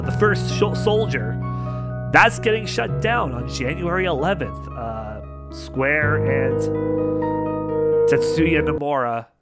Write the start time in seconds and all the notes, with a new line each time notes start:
Already playing: D#5 B5
0.03 B1 F#5
0.26 F#4
0.49 C#4 D#5
0.72 F#5
0.96 E5
1.19 F#5
1.42 C#6
1.66 D#5
1.89 F#5
2.13 D#5
2.37 F#4
2.63 D#5
2.88 C#2 E5
3.14 E4
3.39 C#4 D#5
3.66 E5
3.92 D#5
4.18 E5
4.43 C#6
4.71 D#5
4.95 E5
5.23 D#5
5.50 E4
5.75 D#5
6.02 G#1
6.26 B3
6.50 D#4
6.74 B4
6.98 D#5
7.22 A#5
7.46 D#5
7.69 A#4
7.92 D#4
8.16 B3
8.38 D#2
8.61 B3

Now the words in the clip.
the first sh- soldier, that's getting shut down on January 11th. Uh, Square and Tetsuya Nomura